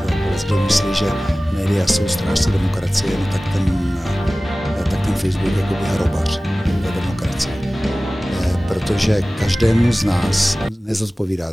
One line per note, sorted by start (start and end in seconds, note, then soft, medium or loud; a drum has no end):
0.08 0.37 G1 medium
0.08 0.33 G2 medium
0.08 0.33 F3 medium
0.08 0.34 A#3 loud
0.08 0.34 D4 loud
0.08 0.32 G4 loud
0.08 kick loud
0.08 ride medium
0.32 0.50 A#4 medium
0.47 0.63 G1 medium
0.47 0.69 C5 loud
0.47 snare soft
0.47 ride medium
0.57 0.67 G2 medium
0.57 0.68 F3 medium
0.57 0.69 A#3 medium
0.57 0.68 D4 medium
0.68 0.96 G1 loud
0.68 0.88 G2 medium
0.68 0.87 F3 medium
0.68 0.88 A#3 medium
0.68 0.87 D4 medium
0.68 1.85 D5 medium
0.68 snare loud
0.68 ride medium
0.88 1.05 G2 medium
0.88 1.06 F3 medium
0.88 1.06 A#3 medium
0.88 1.07 D4 medium
1.06 1.23 C2 medium
1.06 1.20 G2 medium
1.06 1.21 F3 medium
1.06 1.26 G3 medium
1.06 1.26 A#3 medium
1.06 1.21 A#3 medium
1.06 1.26 D4 medium
1.06 1.21 D4 loud
1.06 1.26 F4 medium
1.06 1.26 G4 medium
1.06 ride medium
1.28 1.56 D#2 loud
1.28 muted overdriven electric guitar stroke medium
1.28 kick loud
1.28 ride medium
1.65 1.81 G2 medium
1.65 1.80 G2 medium
1.65 1.80 F3 medium
1.65 1.80 A#3 medium
1.65 1.81 D4 medium
1.65 ride medium
1.87 2.15 F2 medium
1.87 2.08 C5 medium
1.87 snare loud
1.87 ride medium
2.06 2.29 G2 medium
2.06 2.29 F3 medium
2.06 2.29 A#3 medium
2.06 2.29 D4 medium
2.06 2.47 A#4 loud
2.25 2.41 D#2 medium
2.25 2.47 G3 medium
2.25 2.47 A#3 medium
2.25 2.47 D4 medium
2.25 2.47 F4 medium
2.25 2.48 A#4 medium
2.25 snare medium
2.41 kick medium
2.46 2.75 G1 medium
2.46 2.72 G2 medium
2.46 2.72 F3 medium
2.46 2.72 A#3 medium
2.46 2.72 D4 medium
2.46 kick loud
2.46 ride medium
2.84 3.00 G1 medium
2.84 ride medium
2.89 3.07 A#3 medium
2.95 3.04 G2 medium
2.95 3.04 F3 medium
2.95 3.05 A#3 medium
2.95 3.05 D4 medium
3.06 3.34 G1 medium
3.06 3.24 G2 medium
3.06 3.24 F3 medium
3.06 3.24 A#3 medium
3.06 3.27 C4 medium
3.06 3.23 D4 medium
3.06 snare loud
3.06 ride medium
3.24 3.44 G2 medium
3.24 3.44 F3 medium
3.24 3.44 A#3 medium
3.24 3.44 D4 medium
3.28 3.66 D4 medium
3.45 3.60 G1 medium
3.45 3.59 G2 medium
3.45 3.59 F3 medium
3.45 3.59 A#3 medium
3.45 3.59 D4 loud
3.45 ride medium
3.67 3.94 C2 medium
3.67 4.04 F4 medium
3.67 muted overdriven electric guitar stroke soft
3.67 kick loud
3.67 ride medium
4.04 4.20 G1 medium
4.04 4.19 G2 medium
4.04 4.19 F3 medium
4.04 4.81 G3 medium
4.04 4.82 A#3 medium
4.04 4.19 A#3 medium
4.04 4.66 D4 medium
4.04 4.20 D4 medium
4.04 4.67 F4 medium
4.04 4.26 G4 medium
4.04 ride medium
4.27 4.54 D2 medium
4.27 4.65 C5 medium
4.27 kick medium
4.27 snare loud
4.27 ride medium
4.45 4.68 G2 medium
4.45 4.68 F3 medium
4.45 4.68 A#3 medium
4.45 4.68 D4 medium
4.65 4.80 D2 medium
4.65 4.85 D4 medium
4.65 4.85 F4 loud
4.65 ride medium
4.85 5.14 G1 medium
4.85 5.11 G2 medium
4.85 5.11 F3 medium
4.85 5.20 G3 medium
4.85 5.20 A#3 medium
4.85 5.11 A#3 loud
4.85 5.20 D4 medium
4.85 5.12 D4 medium
4.85 5.20 F4 medium
4.85 kick loud
4.85 ride medium
5.23 5.39 G1 medium
5.23 ride medium
5.35 5.44 G2 medium
5.35 5.45 F3 medium
5.35 5.45 A#3 medium
5.35 5.45 D4 medium
5.44 5.72 G1 medium
5.44 5.65 G2 medium
5.44 5.65 F3 medium
5.44 6.35 G3 medium
5.44 6.36 A#3 medium
5.44 5.65 A#3 medium
5.44 6.36 D4 medium
5.44 5.65 D4 medium
5.44 5.87 F4 medium
5.44 snare loud
5.44 ride medium
5.66 5.84 G2 medium
5.66 5.84 F3 medium
5.66 5.84 A#3 medium
5.66 5.84 D4 medium
5.83 5.99 C2 medium
5.83 5.98 G2 medium
5.83 5.98 F3 loud
5.83 5.99 A#3 medium
5.83 5.99 D4 medium
5.83 ride medium
5.88 6.06 F4 medium
6.03 6.33 D#2 medium
6.03 6.07 F#4 medium
6.03 muted overdriven electric guitar stroke soft
6.03 kick loud
6.03 ride medium
6.07 6.64 G4 medium
6.44 6.59 G2 medium
6.44 6.58 G2 medium
6.44 6.58 F3 medium
6.44 6.58 A#3 medium
6.44 6.59 D4 loud
6.44 ride medium
6.65 6.93 F2 medium
6.65 6.85 F4 medium
6.65 kick medium
6.65 snare loud
6.65 ride medium
6.84 7.07 G2 medium
6.84 7.07 F3 medium
6.84 7.07 A#3 medium
6.84 7.06 D4 loud
6.84 7.05 F4 medium
7.04 7.19 A#1 medium
7.04 7.24 D4 medium
7.04 ride medium
7.24 7.52 C2 medium
7.24 7.50 C3 medium
7.24 7.50 G3 medium
7.24 7.44 A#3 medium
7.24 7.51 A#3 loud
7.24 7.51 D#4 loud
7.24 kick loud
7.24 ride medium
7.45 8.60 A#2 medium
7.45 8.21 G3 loud
7.62 7.78 C2 medium
7.62 ride medium
7.74 7.83 C3 medium
7.74 7.84 G3 medium
7.74 7.83 A#3 medium
7.74 7.84 D#4 medium
7.83 8.11 C2 loud
7.83 8.03 C3 medium
7.83 8.03 G3 medium
7.83 8.18 G#3 medium
7.83 8.03 A#3 medium
7.83 8.19 B3 medium
7.83 8.19 C#4 medium
7.83 8.02 D#4 medium
7.83 8.19 E4 medium
7.83 snare loud
7.83 ride medium
8.03 8.21 C3 medium
8.03 8.21 G3 medium
8.03 8.22 A#3 medium
8.03 8.22 D#4 medium
8.22 8.37 C2 medium
8.22 8.36 C3 medium
8.22 8.74 G3 medium
8.22 8.36 G3 medium
8.22 8.75 A#3 medium
8.22 8.37 A#3 medium
8.22 8.75 C4 medium
8.22 8.75 D#4 medium
8.22 8.37 D#4 medium
8.22 ride medium
8.43 8.71 F2 loud
8.43 muted overdriven electric guitar stroke soft
8.43 kick loud
8.43 ride medium
8.81 8.97 C2 medium
8.81 8.96 C3 medium
8.81 9.01 G3 medium
8.81 8.96 G3 medium
8.81 9.01 A#3 medium
8.81 8.96 A#3 medium
8.81 9.01 C4 medium
8.81 8.96 D#4 medium
8.81 9.01 F4 medium
8.81 ride medium
9.02 9.31 G2 medium
9.02 kick medium
9.02 snare loud
9.02 ride medium
9.22 9.45 C3 medium
9.22 9.45 G3 medium
9.22 9.45 A#3 medium
9.22 9.45 D#4 medium
9.40 9.57 F1 medium
9.40 9.45 B4 medium
9.40 ride medium
9.44 9.82 C5 loud
9.62 9.91 G1 medium
9.62 9.88 G2 medium
9.62 9.88 F3 medium
9.62 9.88 A#3 medium
9.62 9.88 D4 medium
9.62 kick loud
9.62 ride medium
9.83 10.02 D5 medium
10.00 10.17 G1 medium
10.00 ride medium
10.05 10.23 C5 medium
10.11 10.21 G2 medium
10.11 10.22 F3 medium
10.11 10.22 A#3 medium
10.11 10.22 D4 medium
10.21 10.49 G1 loud
10.21 10.40 G2 medium
10.21 10.40 F3 medium
10.21 10.39 A#3 medium
10.21 10.39 D4 medium
10.21 10.42 A#4 medium
10.21 snare loud
10.21 ride medium
10.40 10.60 G2 medium
10.40 10.60 F3 medium
10.40 10.60 A#3 medium
10.40 10.60 D4 medium
10.40 10.62 G4 medium
10.60 10.69 C2 medium
10.60 10.69 G2 medium
10.60 10.69 F3 medium
10.60 10.69 G3 medium
10.60 10.69 A#3 medium
10.60 10.69 D4 medium
10.60 10.69 A#4 medium
10.60 ride medium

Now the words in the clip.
to jako les, kdo myslí, že média jsou strážci demokracie, no tak ten, tak ten Facebook je jakoby hrobař mm-hmm. té demokracie. Eh, protože každému z nás nezodpovídá